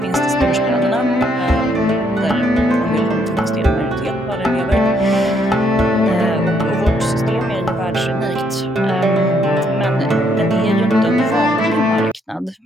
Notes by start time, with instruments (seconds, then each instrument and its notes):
Already playing: kora C3 A3 C4 F#4 G4
0.02 kora A4, calabash click
0.13 kora C3, cello D4, calabash click
0.40 kora G3, cello C4, calabash thump
0.55 kora E4
0.69 cello B3
0.82 kora C4
0.94 cello B3, kora E4
1.21 kora C3, cello C4, calabash click
1.48 kora A2 E5, calabash thump
1.75 cello A3, kora D5
1.89 kora A3
2.04 cello G3
2.17 kora F#5, calabash click
2.29 kora A2, cello B3, calabash click
2.43 kora D5
2.56 kora E3, calabash thump
2.70 kora C5
2.85 cello A3
2.97 cello G3, kora A3
3.10 kora C5
3.37 kora A2, calabash click
3.64 kora C3 G4, calabash thump
3.91 kora F#4
4.05 kora C4
4.32 kora A4, calabash click
4.44 kora C3, cello B3, calabash click
4.58 kora F#4
4.72 kora G3, cello A3, calabash thump
4.85 kora E4
5.00 cello G3
5.12 kora C4
5.25 cello G3, kora E4
5.52 kora C3, cello A3, calabash click
5.79 kora A2 E5, calabash thump
6.06 cello F#3, kora D5
6.20 kora A3, calabash click
6.33 cello E3, calabash click
6.47 kora F#5
6.53 cello E3
6.60 kora A2, cello D3, calabash click
6.73 kora D5
6.86 cello C3, kora E3, calabash thump
7.01 kora C5
7.28 kora A3
7.40 kora C5, calabash click
7.55 calabash click
7.67 kora A2, calabash click
7.94 kora C3 G4
8.22 kora G4
8.35 kora C4
8.76 kora C3, cello G3
8.89 cello F#3, kora A4
9.02 kora G3
9.16 kora E4
9.31 cello E3
9.43 cello D3, kora C4
9.56 kora E4
9.71 cello C3
9.83 kora C3
9.98 cello D3
10.10 kora A2 E5
10.37 cello E3, kora E5
10.51 cello F#3, kora A3
10.66 cello G3
10.91 kora A2, cello A3
11.05 cello B3, kora F#5
11.18 kora E3, cello C4
11.31 cello D4, kora C5
11.58 kora A3, cello E4
11.71 cello A3, kora C5
11.98 kora A2